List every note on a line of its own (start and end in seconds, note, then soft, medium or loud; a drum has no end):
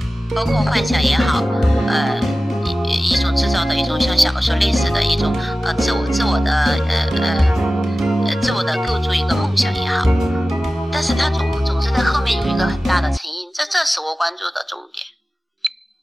0.01 0.45 A#1 medium
0.01 kick soft
0.01 ride medium
0.30 0.46 A#4 medium
0.30 ride medium
0.45 0.73 G#1 medium
0.45 0.75 C#5 medium
0.45 hi-hat pedal medium
0.45 mid tom soft
0.60 snare medium
0.74 0.82 G#1 soft
0.74 0.85 A#4 medium
0.74 snare medium
0.89 1.33 C#2 medium
0.89 snare medium
1.04 snare medium
1.19 1.62 F#4 medium
1.19 1.65 A#4 loud
1.19 snare medium
1.33 1.77 G#2 medium
1.33 1.79 A#3 medium
1.33 1.79 C#4 medium
1.33 1.64 F4 medium
1.33 1.62 G#4 medium
1.33 1.79 C5 medium
1.33 snare medium
1.33 hi-hat pedal medium
1.62 2.20 F4 medium
1.62 2.25 G#4 medium
1.62 kick medium
1.62 crash medium
1.78 2.21 A#2 medium
1.78 2.05 G#3 medium
1.78 2.06 C#4 medium
1.78 2.06 F4 medium
1.78 kick soft
2.07 ride soft
2.22 2.66 G#2 medium
2.22 2.51 C#4 medium
2.22 2.53 F4 medium
2.22 kick soft
2.22 snare medium
2.22 hi-hat pedal medium
2.22 ride medium
2.50 2.93 G#4 medium
2.50 snare soft
2.50 ride soft
2.54 2.95 F4 medium
2.65 3.10 F2 medium
2.65 kick soft
2.65 ride medium
2.95 ride soft
3.11 3.55 C#2 medium
3.11 3.55 C#4 medium
3.11 3.55 F4 medium
3.11 kick soft
3.11 snare medium
3.11 hi-hat pedal medium
3.11 ride medium
3.40 3.55 G#3 medium
3.40 3.56 C#4 medium
3.40 3.56 F4 medium
3.40 ride soft
3.55 3.99 A#1 medium
3.55 3.85 C#4 medium
3.55 kick soft
3.55 ride medium
3.60 3.88 F4 loud
3.84 4.27 C4 medium
3.84 ride medium
3.89 4.28 D#4 medium
4.00 4.43 C2 medium
4.00 kick soft
4.00 snare medium
4.00 hi-hat pedal medium
4.00 ride medium
4.30 ride soft
4.45 4.88 C#2 medium
4.45 4.73 A#3 medium
4.45 4.77 D#4 medium
4.45 kick soft
4.45 ride medium
4.73 5.17 F4 medium
4.73 snare medium
4.73 ride medium
4.78 5.22 G#4 medium
4.89 5.32 G#1 medium
4.89 hi-hat pedal medium
5.18 5.32 G#3 medium
5.18 5.33 C#4 medium
5.18 5.33 F4 medium
5.18 5.75 F#4 medium
5.18 5.80 A#4 medium
5.18 ride soft
5.34 5.77 A#1 medium
5.34 kick soft
5.34 ride medium
5.63 ride soft
5.78 6.21 C2 medium
5.78 6.04 A3 medium
5.78 6.04 D4 medium
5.78 6.05 F#4 medium
5.78 6.07 A#4 medium
5.78 6.09 C#5 loud
5.78 kick soft
5.78 snare medium
5.78 hi-hat pedal medium
5.78 ride medium
6.07 6.46 G#3 medium
6.07 6.46 C#4 medium
6.07 6.50 F#4 medium
6.07 6.49 A#4 medium
6.07 ride soft
6.22 6.65 C#2 medium
6.22 kick soft
6.22 ride medium
6.51 ride soft
6.66 7.09 D#2 medium
6.66 7.09 A#4 medium
6.66 7.12 C#5 loud
6.66 kick soft
6.66 snare medium
6.66 hi-hat pedal medium
6.66 ride medium
6.95 ride medium
7.10 7.54 F2 medium
7.10 7.37 G#3 medium
7.10 7.37 C#4 medium
7.10 7.37 F4 medium
7.10 7.40 A#4 medium
7.10 7.42 C#5 loud
7.10 kick soft
7.10 ride medium
7.39 7.83 F#4 medium
7.39 7.82 A#4 medium
7.39 kick medium
7.39 ride medium
7.55 7.98 F#2 medium
7.55 7.98 G#3 medium
7.55 7.99 C#4 medium
7.55 8.00 F4 medium
7.55 hi-hat pedal medium
7.84 ride soft
7.98 8.42 G#2 medium
7.98 8.25 G#3 medium
7.98 8.26 C#4 medium
7.98 8.26 F4 medium
7.98 8.28 F4 medium
7.98 8.30 A#4 medium
7.98 kick soft
7.98 ride medium
8.28 8.71 A#4 medium
8.28 8.70 C#5 loud
8.28 ride soft
8.42 8.86 A#2 medium
8.42 kick soft
8.42 snare medium
8.42 hi-hat pedal medium
8.42 ride medium
8.72 9.29 F#4 medium
8.72 9.35 A#4 medium
8.72 ride soft
8.87 9.30 D#2 medium
8.87 kick soft
8.87 ride medium
9.16 ride soft
9.30 9.74 G2 medium
9.30 9.46 D#4 medium
9.30 9.45 G#4 medium
9.30 kick soft
9.30 snare medium
9.30 hi-hat pedal medium
9.30 ride medium
9.60 10.03 F#4 medium
9.60 10.05 A#4 medium
9.60 snare soft
9.60 ride soft
9.75 10.19 F#2 medium
9.75 kick soft
9.75 ride medium
10.05 10.62 D#3 medium
10.05 10.62 A#3 medium
10.05 10.63 C#4 medium
10.05 10.63 F#4 medium
10.05 10.47 F#4 medium
10.05 10.47 A#4 medium
10.05 kick medium
10.05 ride medium
10.20 10.63 F2 medium
10.20 hi-hat pedal medium
10.49 11.06 E4 medium
10.49 11.11 G#4 medium
10.49 ride medium
10.64 11.07 E2 medium
10.64 kick soft
10.64 ride medium
10.94 ride soft
11.09 11.52 D#2 medium
11.09 11.37 E4 medium
11.09 11.38 G4 medium
11.09 kick soft
11.09 snare medium
11.09 hi-hat pedal medium
11.09 ride medium
11.37 11.80 E4 medium
11.37 11.84 G#4 medium
11.37 ride soft
11.53 11.96 C#2 medium
11.53 kick soft
11.53 ride medium
11.82 12.24 G4 medium
11.82 12.29 A#4 medium
11.82 ride soft
11.97 12.41 C2 medium
11.97 kick soft
11.97 snare medium
11.97 hi-hat pedal medium
11.97 ride medium
12.26 12.69 F4 medium
12.26 12.69 G#4 medium
12.26 ride soft
12.41 12.56 A#1 medium
12.41 12.69 F3 medium
12.41 12.69 G#3 medium
12.41 12.69 C#4 medium
12.41 kick soft
12.41 ride medium
12.56 12.71 G#1 medium
12.69 12.85 F1 medium
12.69 ride soft
12.85 13.17 C#2 medium
12.85 kick soft
12.85 snare medium
12.85 hi-hat pedal medium
12.85 ride medium
12.89 13.15 C#4 medium
12.89 13.17 F4 medium
13.14 ride soft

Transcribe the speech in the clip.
包括幻想也好，呃，一一种制造的一种像小说类似的一种呃自我自我的呃呃呃自我的构筑一个梦想也好，但是它总总是在后面有一个很大的成因，这这是我关注的重点。